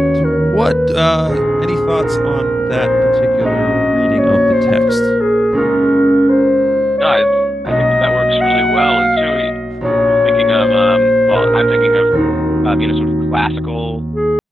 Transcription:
0.00 1.29 D#2 soft
0.00 1.30 B3 soft
0.00 1.31 C#4 soft
0.00 1.32 F#4 soft
0.00 3.03 G#4 soft
0.00 0.26 C#5 medium
0.25 0.63 A#4 soft
0.61 0.95 B4 soft
1.26 1.97 A#1 soft
1.26 1.98 A#3 soft
1.26 1.99 C4 soft
1.26 2.00 D#4 soft
1.26 2.05 G#4 soft
1.31 2.02 F4 soft
1.98 2.69 A#1 soft
1.98 2.70 A#3 soft
1.98 2.72 C4 soft
1.98 2.72 D#4 soft
2.03 2.74 F4 soft
2.03 2.75 A#4 medium
2.71 3.38 A#1 soft
2.71 3.40 A#3 soft
2.71 3.49 C4 soft
2.71 3.42 D#4 soft
2.71 3.45 C5 medium
2.75 3.49 F4 soft
3.40 5.58 A#1 soft
3.40 7.31 A#3 soft
3.40 5.54 C#4 soft
3.40 5.56 D#4 soft
3.45 5.61 F#4 soft
3.45 4.20 D#5 medium
4.19 4.54 C#5 medium
4.53 4.90 C5 medium
4.89 5.23 A#4 medium
5.21 5.59 G#4 medium
5.52 7.70 C#2 soft
5.52 7.71 G#3 soft
5.52 7.71 C#4 soft
5.57 7.66 D#4 soft
5.57 7.73 F4 soft
5.57 6.31 A#4 medium
6.29 6.97 C5 medium
6.98 7.44 C#5 medium
7.65 9.87 B1 soft
7.65 9.80 A#3 soft
7.65 9.82 D#4 soft
7.65 9.89 F#4 soft
7.71 8.43 D#5 medium
8.41 8.79 F#5 medium
8.78 9.19 F5 medium
9.17 9.52 D#5 medium
9.81 11.30 A#1 soft
9.81 11.31 A#3 soft
9.81 11.32 D#4 soft
9.81 10.61 C#5 medium
9.85 11.33 F4 soft
9.85 11.35 G#4 soft
10.60 11.37 C5 medium
11.31 12.17 A#1 soft
11.31 12.11 A#3 soft
11.31 12.15 D#4 soft
11.31 12.19 F4 soft
11.35 12.20 G#4 soft
11.35 12.18 A#4 medium
12.11 14.39 D#2 soft
12.11 14.39 A#3 soft
12.11 14.39 C4 soft
12.16 14.39 D#4 soft
12.16 13.76 D#4 soft
12.16 14.39 F#4 soft
14.15 14.39 G#4 soft

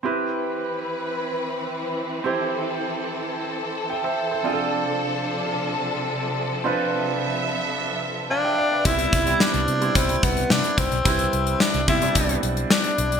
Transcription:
0.03 4.41 E3 medium
0.03 2.20 C4 medium
0.03 4.41 C4 medium
0.03 2.20 E4 medium
0.03 2.21 G4 medium
0.03 2.22 B4 medium
0.03 2.21 B4 medium
2.24 4.40 C4 medium
2.24 4.41 E4 medium
2.24 4.41 G4 medium
2.24 8.81 A4 medium
2.24 3.87 C5 medium
3.90 4.03 E5 soft
3.90 4.03 G5 medium
4.04 4.30 C5 medium
4.04 4.30 E5 medium
4.31 4.51 A4 soft
4.31 4.57 C5 medium
4.44 8.82 C3 medium
4.44 8.81 F3 medium
4.44 6.61 C4 medium
4.44 6.61 D4 medium
4.44 6.63 D4 medium
4.44 6.61 F4 medium
4.44 4.52 G#4 medium
4.53 6.65 A4 medium
6.64 8.81 C4 medium
6.64 8.81 D4 medium
6.64 8.81 F4 medium
6.64 8.27 B4 medium
6.64 8.83 E5 medium
8.31 8.87 D4 medium
8.31 8.44 F5 soft
8.31 8.43 A5 medium
8.44 8.57 E5 medium
8.44 8.57 G5 medium
8.58 8.70 D5 medium
8.58 8.71 F5 medium
8.72 8.98 B4 soft
8.72 8.98 D5 medium
8.85 9.06 C2 medium
8.85 9.13 G3 medium
8.85 9.14 B3 medium
8.85 9.14 C4 medium
8.85 9.42 E4 loud
8.85 9.14 E4 medium
8.85 kick medium
8.85 closed hi-hat medium
8.99 closed hi-hat medium
9.13 9.33 C2 medium
9.13 kick medium
9.13 closed hi-hat medium
9.26 9.64 G3 medium
9.26 9.64 B3 medium
9.26 9.64 C4 medium
9.26 9.65 E4 medium
9.26 closed hi-hat soft
9.40 9.97 D4 medium
9.40 snare medium
9.54 9.64 C2 medium
9.54 closed hi-hat soft
9.68 9.88 C3 medium
9.68 closed hi-hat medium
9.81 10.57 G3 medium
9.81 10.57 B3 medium
9.81 10.57 C4 medium
9.81 10.57 E4 medium
9.81 closed hi-hat soft
9.95 10.16 C2 medium
9.95 10.25 C4 medium
9.95 kick medium
9.95 closed hi-hat medium
10.09 closed hi-hat soft
10.23 10.44 C2 medium
10.23 10.53 B3 medium
10.23 kick medium
10.23 closed hi-hat medium
10.37 closed hi-hat soft
10.50 10.61 C3 medium
10.50 10.80 D4 medium
10.50 snare medium
10.64 closed hi-hat soft
10.78 10.88 C2 medium
10.78 11.63 C4 medium
10.78 kick medium
10.78 closed hi-hat medium
10.92 11.02 B1 medium
10.92 closed hi-hat soft
11.05 11.26 C2 medium
11.05 11.62 G3 medium
11.05 11.62 C4 medium
11.05 11.62 E4 medium
11.05 11.62 B4 medium
11.05 kick loud
11.05 closed hi-hat medium
11.19 closed hi-hat medium
11.33 11.54 C2 medium
11.33 closed hi-hat medium
11.47 closed hi-hat soft
11.60 11.88 D4 medium
11.60 snare loud
11.74 11.85 C2 medium
11.74 closed hi-hat soft
11.88 12.09 C3 medium
11.88 11.97 G3 medium
11.88 11.97 B3 medium
11.88 11.98 C4 medium
11.88 11.98 E4 medium
11.88 12.40 E4 medium
11.88 kick medium
11.88 closed hi-hat medium
12.01 12.77 G3 medium
12.01 12.77 B3 medium
12.01 12.77 C4 medium
12.01 12.78 D4 medium
12.01 closed hi-hat soft
12.15 12.36 C2 medium
12.15 kick medium
12.15 closed hi-hat medium
12.29 closed hi-hat soft
12.43 12.64 B1 medium
12.43 closed hi-hat medium
12.57 closed hi-hat soft
12.70 13.19 D4 medium
12.70 snare loud
12.84 closed hi-hat soft
12.98 13.19 B1 medium
12.98 closed hi-hat medium
13.12 closed hi-hat soft

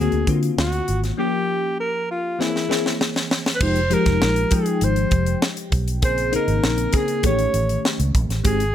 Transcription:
0.00 0.21 D3 medium
0.00 0.21 A#3 medium
0.00 0.22 C4 medium
0.00 0.22 F#4 medium
0.00 0.29 G#4 medium
0.12 0.23 D2 loud
0.12 closed hi-hat soft
0.27 0.49 D3 medium
0.27 0.83 D3 medium
0.27 0.83 A#3 medium
0.27 0.84 C4 medium
0.27 0.84 F4 medium
0.27 kick medium
0.27 closed hi-hat medium
0.43 closed hi-hat medium
0.58 0.80 D2 medium
0.58 1.01 F#4 medium
0.58 snare loud
0.72 closed hi-hat soft
0.88 1.10 G#1 medium
0.88 closed hi-hat medium
1.04 snare soft
1.04 closed hi-hat soft
1.17 1.92 F3 medium
1.17 1.92 A#3 medium
1.17 1.92 C#4 medium
1.17 1.93 G4 medium
1.17 1.75 G4 loud
1.80 2.08 A#4 medium
2.11 2.43 F4 medium
2.39 2.63 E3 medium
2.39 2.64 A#3 medium
2.39 2.64 C4 medium
2.39 3.01 E4 medium
2.39 2.64 G#4 medium
2.39 snare medium
2.56 snare soft
2.69 3.25 E3 medium
2.69 3.25 A#3 medium
2.69 3.25 C4 medium
2.69 3.25 G#4 medium
2.69 snare medium
2.86 snare medium
3.01 snare medium
3.16 snare medium
3.31 snare loud
3.46 snare medium
3.55 3.64 B4 medium
3.60 3.94 F1 medium
3.60 3.79 F3 medium
3.60 3.80 G#3 medium
3.60 3.80 D#4 medium
3.60 3.80 G4 medium
3.60 3.95 C5 loud
3.60 kick loud
3.60 crash loud
3.76 closed hi-hat medium
3.90 4.27 F3 medium
3.90 4.28 G#3 medium
3.90 4.28 D#4 medium
3.90 4.28 G4 medium
3.90 4.56 A#4 loud
3.90 closed hi-hat medium
4.06 4.17 F1 medium
4.06 kick loud
4.06 snare soft
4.06 closed hi-hat soft
4.22 4.44 A#1 medium
4.22 snare loud
4.36 closed hi-hat soft
4.51 5.25 F3 medium
4.51 5.26 G#3 medium
4.51 5.26 D#4 medium
4.51 4.85 G#4 medium
4.51 5.26 G5 medium
4.51 kick loud
4.51 closed hi-hat medium
4.66 closed hi-hat soft
4.81 5.04 G#1 medium
4.81 5.44 C5 medium
4.81 closed hi-hat medium
4.96 closed hi-hat soft
5.11 5.34 F1 medium
5.11 kick loud
5.11 closed hi-hat medium
5.26 closed hi-hat medium
5.42 snare loud
5.57 closed hi-hat medium
5.72 6.02 B1 loud
5.72 kick medium
5.72 closed hi-hat medium
5.88 closed hi-hat soft
6.02 6.36 A#1 loud
6.02 6.21 C#3 medium
6.02 6.21 A#3 medium
6.02 6.21 C4 medium
6.02 6.22 G#4 medium
6.02 6.32 C5 loud
6.02 kick loud
6.02 closed hi-hat loud
6.18 closed hi-hat medium
6.32 6.70 C#3 medium
6.32 6.70 A#3 medium
6.32 6.70 C4 medium
6.32 6.70 D#4 medium
6.32 6.97 A#4 medium
6.32 closed hi-hat medium
6.48 6.59 G#1 medium
6.48 closed hi-hat soft
6.63 6.85 A#1 medium
6.63 snare loud
6.78 closed hi-hat medium
6.93 7.24 C#3 medium
6.93 7.24 A#3 medium
6.93 7.24 C4 medium
6.93 7.24 G#4 medium
6.93 7.25 G#4 medium
6.93 kick loud
6.93 closed hi-hat medium
7.08 closed hi-hat soft
7.23 7.46 A1 loud
7.23 8.21 D#3 medium
7.23 8.21 A3 medium
7.23 8.21 C#4 medium
7.23 8.21 G4 medium
7.23 7.82 C#5 medium
7.23 kick loud
7.23 closed hi-hat medium
7.39 closed hi-hat medium
7.54 7.76 A1 medium
7.54 closed hi-hat medium
7.69 closed hi-hat medium
7.85 snare loud
8.00 8.11 C#2 medium
8.00 closed hi-hat medium
8.15 8.26 A#1 loud
8.15 kick medium
8.15 closed hi-hat medium
8.29 8.40 A1 medium
8.29 snare soft
8.29 closed hi-hat medium
8.44 8.74 G#1 loud
8.44 8.63 D#3 medium
8.44 8.63 G#3 medium
8.44 8.63 C4 medium
8.44 8.63 G4 medium
8.44 8.74 G#4 loud
8.44 kick loud
8.44 closed hi-hat loud
8.60 closed hi-hat soft

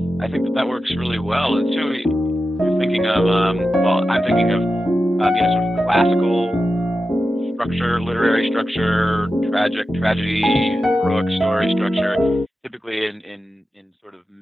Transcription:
0.00 0.25 F1 medium
0.34 0.73 G#3 soft
0.34 0.73 A#3 soft
0.34 0.74 C4 soft
0.34 0.74 C#4 soft
0.90 1.39 F1 medium
1.48 1.88 G#3 soft
1.48 1.88 A#3 soft
1.48 1.89 C4 soft
1.48 1.89 C#4 medium
2.05 2.54 D#2 medium
2.05 2.54 D#3 medium
2.59 3.01 F#3 soft
2.59 3.01 C#4 soft
2.59 3.01 D#4 soft
2.59 3.02 F4 soft
2.59 3.00 D#5 medium
2.98 3.17 C#5 medium
3.15 3.65 A#1 medium
3.15 3.57 A#4 medium
3.20 4.27 F#4 soft
3.58 3.74 C5 medium
3.73 4.14 F#3 soft
3.73 4.14 C#4 soft
3.73 4.14 D#4 soft
3.73 4.10 C#5 medium
3.73 4.15 F5 medium
4.16 4.30 D#5 medium
4.28 4.78 A#1 medium
4.28 4.78 A#2 medium
4.28 4.83 F5 medium
4.32 5.38 C#5 medium
4.85 5.26 F#3 soft
4.85 5.25 C#4 soft
4.85 5.26 D#4 soft
4.85 5.26 F4 medium
5.24 5.39 F#5 medium
5.40 5.89 A#1 medium
5.40 5.93 C#5 medium
5.40 5.76 F#5 medium
5.77 5.82 D#5 medium
5.95 6.36 F#3 medium
5.95 6.36 C#4 medium
5.95 6.36 D#4 soft
5.95 6.36 F4 medium
5.95 7.02 C#5 medium
5.95 7.02 F5 medium
6.53 7.01 A#1 medium
7.09 7.48 G#3 soft
7.09 7.48 A#3 soft
7.09 7.48 C4 soft
7.09 7.48 C#4 soft
7.64 8.12 F1 medium
8.19 8.59 G#3 soft
8.19 8.59 A#3 soft
8.19 8.60 C4 soft
8.19 8.60 C#4 medium
8.76 9.24 F1 medium
9.31 9.72 G#3 soft
9.31 9.72 A#3 soft
9.31 9.72 C4 soft
9.31 9.72 C#4 soft
9.89 10.38 F1 medium
10.43 10.87 G#3 soft
10.43 10.87 A#3 soft
10.43 10.87 C4 soft
10.43 10.87 C#4 medium
10.43 10.85 G#5 medium
10.83 11.95 A#4 medium
10.83 11.37 F#5 medium
11.02 11.52 F#2 medium
11.40 11.94 E5 medium
11.59 12.00 F#3 soft
11.59 12.01 A#3 soft
11.59 12.01 E4 soft
11.97 12.14 D#5 medium
12.15 12.46 C#2 medium
12.15 12.46 C#3 medium
12.15 12.46 A#4 medium
12.15 12.24 E5 medium

